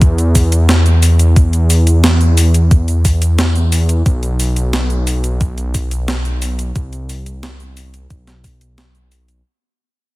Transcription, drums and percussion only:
0.02 kick, closed hi-hat, cabasa
0.18 closed hi-hat, cabasa
0.35 kick, open hi-hat, cabasa
0.52 closed hi-hat, cabasa
0.69 snare, closed hi-hat, cabasa
0.86 closed hi-hat, cabasa
1.03 open hi-hat, cabasa
1.19 closed hi-hat, cabasa
1.36 kick, closed hi-hat, cabasa
1.53 closed hi-hat, cabasa
1.70 open hi-hat, cabasa
1.87 closed hi-hat, cabasa
2.04 snare, closed hi-hat, cabasa
2.21 closed hi-hat, cabasa
2.37 open hi-hat, cabasa
2.54 closed hi-hat, cabasa
2.71 kick, closed hi-hat, cabasa
2.88 closed hi-hat, cabasa
3.05 kick, open hi-hat, cabasa
3.22 closed hi-hat, cabasa
3.39 snare, closed hi-hat, cabasa
3.55 closed hi-hat, cabasa
3.72 open hi-hat, cabasa
3.89 closed hi-hat, cabasa
4.06 kick, closed hi-hat, cabasa
4.23 closed hi-hat, cabasa
4.40 open hi-hat, cabasa
4.56 closed hi-hat, cabasa
4.73 snare, closed hi-hat, cabasa
4.90 closed hi-hat, cabasa
5.07 open hi-hat, cabasa
5.24 closed hi-hat, cabasa
5.41 kick, closed hi-hat, cabasa
5.58 closed hi-hat, cabasa
5.74 kick, open hi-hat, cabasa
5.91 closed hi-hat, cabasa
6.08 snare, closed hi-hat, cabasa
6.25 closed hi-hat, cabasa
6.42 open hi-hat, cabasa
6.59 closed hi-hat, cabasa
6.76 kick, closed hi-hat, cabasa
6.93 closed hi-hat, cabasa
7.09 open hi-hat, cabasa
7.26 closed hi-hat, cabasa
7.43 snare, closed hi-hat, cabasa
7.60 closed hi-hat, cabasa
7.77 open hi-hat, cabasa
7.94 closed hi-hat, cabasa
8.10 kick, closed hi-hat, cabasa
8.27 snare, closed hi-hat, cabasa
8.44 kick, open hi-hat, cabasa
8.61 closed hi-hat, cabasa
8.78 snare, closed hi-hat, cabasa
8.95 closed hi-hat, cabasa
9.12 open hi-hat, cabasa
9.28 closed hi-hat, cabasa

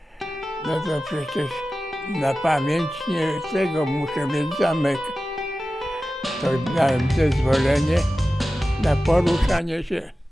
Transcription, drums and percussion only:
6.23 snare
6.45 high tom
6.66 mid tom
6.77 mid tom
6.88 floor tom
6.99 floor tom
7.10 kick, closed hi-hat
7.31 kick, closed hi-hat
7.53 snare, closed hi-hat
7.75 closed hi-hat
7.97 kick, closed hi-hat
8.19 kick, closed hi-hat
8.40 snare, closed hi-hat
8.62 kick, closed hi-hat
8.84 kick, closed hi-hat
9.05 kick, closed hi-hat
9.26 snare, closed hi-hat
9.48 closed hi-hat

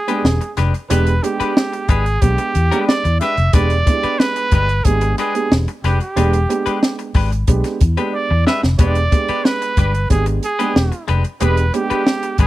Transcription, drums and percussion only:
0.08 closed hi-hat
0.25 snare
0.41 closed hi-hat
0.57 snare, closed hi-hat
0.74 closed hi-hat
0.90 closed hi-hat
1.07 closed hi-hat
1.24 closed hi-hat
1.40 closed hi-hat
1.57 snare
1.73 closed hi-hat
1.88 kick, closed hi-hat
2.06 closed hi-hat
2.22 kick, closed hi-hat
2.38 closed hi-hat
2.55 closed hi-hat
2.72 closed hi-hat
2.89 snare
3.05 closed hi-hat
3.21 snare, closed hi-hat
3.37 closed hi-hat
3.53 kick, closed hi-hat
3.70 closed hi-hat
3.87 kick, closed hi-hat
4.03 closed hi-hat
4.20 snare
4.36 closed hi-hat
4.51 kick, closed hi-hat
4.69 closed hi-hat
4.85 kick, closed hi-hat
5.01 closed hi-hat
5.18 closed hi-hat
5.35 closed hi-hat
5.52 snare
5.68 closed hi-hat
5.84 snare, closed hi-hat
6.00 closed hi-hat
6.17 closed hi-hat
6.33 closed hi-hat
6.50 closed hi-hat
6.66 closed hi-hat
6.83 snare
6.99 closed hi-hat
7.14 kick, open hi-hat
7.32 closed hi-hat
7.47 kick, closed hi-hat
7.64 snare, closed hi-hat
7.81 kick, closed hi-hat
7.97 closed hi-hat
8.47 snare
8.63 snare
8.79 kick, closed hi-hat
8.95 closed hi-hat
9.12 kick, closed hi-hat
9.28 closed hi-hat
9.45 snare
9.62 closed hi-hat
9.77 kick, closed hi-hat
9.94 closed hi-hat
10.10 kick, closed hi-hat
10.26 closed hi-hat
10.43 closed hi-hat
10.60 closed hi-hat
10.76 snare
10.92 closed hi-hat
11.08 closed hi-hat
11.24 closed hi-hat
11.40 closed hi-hat
11.57 closed hi-hat
11.74 closed hi-hat
11.90 closed hi-hat
12.07 snare
12.23 closed hi-hat
12.38 kick, closed hi-hat

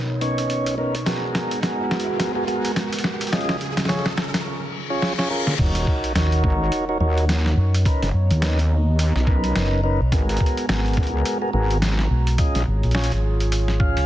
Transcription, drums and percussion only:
0.21 closed hi-hat
0.38 closed hi-hat
0.50 closed hi-hat
0.66 closed hi-hat
0.95 closed hi-hat
1.06 snare, closed hi-hat
1.35 snare, closed hi-hat
1.51 closed hi-hat
1.63 snare, closed hi-hat
1.91 snare
2.00 closed hi-hat
2.20 snare, closed hi-hat
2.48 closed hi-hat
2.65 closed hi-hat
2.76 snare, closed hi-hat
2.93 closed hi-hat
2.99 closed hi-hat
3.04 snare
3.21 closed hi-hat
3.27 closed hi-hat
3.33 snare, closed hi-hat
3.41 closed hi-hat
3.49 snare
3.61 closed hi-hat
3.77 snare, closed hi-hat
3.80 snare
3.85 snare
3.89 snare, closed hi-hat
3.95 snare
3.99 snare
4.06 snare
4.18 snare
4.34 snare, closed hi-hat
5.02 snare
5.19 snare
5.47 snare
5.59 kick, closed hi-hat, crash
5.75 closed hi-hat
5.87 kick
6.04 closed hi-hat
6.16 snare, closed hi-hat
6.32 closed hi-hat
6.44 kick
6.72 closed hi-hat
7.18 closed hi-hat
7.29 snare, closed hi-hat
7.46 snare
7.74 closed hi-hat
7.85 kick, closed hi-hat
8.03 snare, closed hi-hat
8.31 closed hi-hat
8.42 snare, closed hi-hat
8.59 closed hi-hat
8.99 closed hi-hat
9.16 snare
9.27 kick
9.44 closed hi-hat
9.56 snare, closed hi-hat
10.12 kick, closed hi-hat
10.29 closed hi-hat
10.37 kick, closed hi-hat
10.46 closed hi-hat
10.57 closed hi-hat
10.69 snare, closed hi-hat
10.86 closed hi-hat
10.88 closed hi-hat
10.93 kick, closed hi-hat
10.97 closed hi-hat
11.03 closed hi-hat
11.07 closed hi-hat
11.25 closed hi-hat
11.71 closed hi-hat
11.82 snare, closed hi-hat
11.99 snare
12.27 closed hi-hat
12.38 kick, closed hi-hat
12.55 snare, closed hi-hat
12.83 closed hi-hat
12.91 snare, closed hi-hat
13.01 closed hi-hat
13.04 closed hi-hat
13.12 closed hi-hat
13.40 closed hi-hat
13.52 closed hi-hat
13.68 snare
13.80 kick
13.97 closed hi-hat

